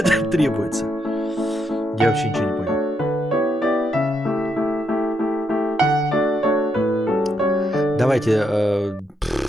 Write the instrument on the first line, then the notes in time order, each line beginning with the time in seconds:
grand piano
0.04 A2 C#5
0.39 A3 C#4 E4
0.72 A3 C#4 E4
1.04 A3 C#4 E4
1.37 A3 C#4 E4
1.69 A3 C#4 E4
2.00 D3 F#5
2.34 A3 D4 F#4 D5
2.67 A3 D4 F#4 C#5
2.99 D3 B4
3.31 B3 E4 G4 C#5
3.62 B3 E4 G4 D5
3.93 C#3 E5
4.25 A3 E4 G4
4.56 A3 E4 G4
4.88 A3 E4 G4
5.19 A3 E4 G4
5.49 A3 E4 G4
5.79 D3 F#5
6.11 A3 D4 F#4 D5
6.43 A3 D4 F#4 C#5
6.74 A2 B4
7.07 G3 C#4 F#4 A4
7.39 G3 C#4 F#4 C#5
7.73 D3 D4 A4 D5